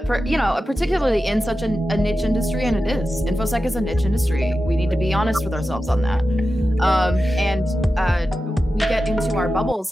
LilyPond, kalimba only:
\new Staff \with { instrumentName = "Kalimba" } { \time 4/4 \key e \major \tempo 4 = 123 r4 fis''4 e''2 | dis''2 cis''2 | r4 dis''4 cis''2 | b'2 dis''2 |
r4 fis''4 e''2 | }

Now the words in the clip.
per, you know particularly in such a, a, niche industry and it is infosec is a niche industry we need to be honest with ourselves on that um, and uh, we get into our bubbles